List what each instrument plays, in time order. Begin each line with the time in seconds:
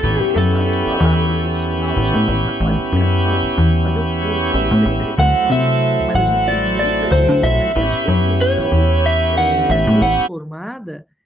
Already playing: electric slide guitar A4
0.03 analog synth bass A1, tonewheel organ B3 C#4 E4 G4
0.22 electric slide guitar G4
0.36 analog synth bass F#2, electric slide guitar A4
0.86 analog synth bass A1
1.00 analog synth bass E2
1.96 analog synth bass A1
2.14 analog synth bass A2
2.28 analog synth bass A1
2.60 analog synth bass A1
2.93 analog synth bass F#2
3.42 analog synth bass A1
3.58 analog synth bass E2
4.22 tonewheel organ C#5
4.54 analog synth bass A1, tonewheel organ E5
4.71 analog synth bass A2
4.86 analog synth bass A1
5.17 analog synth bass D2, tonewheel organ F#3 A3 C4 E4, electric slide guitar F#5
5.50 analog synth bass C3, electric slide guitar E5
6.00 analog synth bass D2
6.14 analog synth bass A1, electric slide guitar F#5
6.48 electric slide guitar D5
6.79 electric slide guitar D5
7.11 analog synth bass D2, electric slide guitar C5
7.28 analog synth bass D3
7.43 analog synth bass B1, electric slide guitar E5
7.75 analog synth bass A1, tonewheel organ B3 C#4 E4 G4
8.08 analog synth bass F#2
8.41 electric slide guitar C#5
8.58 analog synth bass A1
8.72 analog synth bass E2
9.06 electric slide guitar E5
9.38 electric slide guitar F#5
9.69 analog synth bass A1, electric slide guitar E5
9.87 analog synth bass A2
10.01 analog synth bass A1, electric slide guitar F#5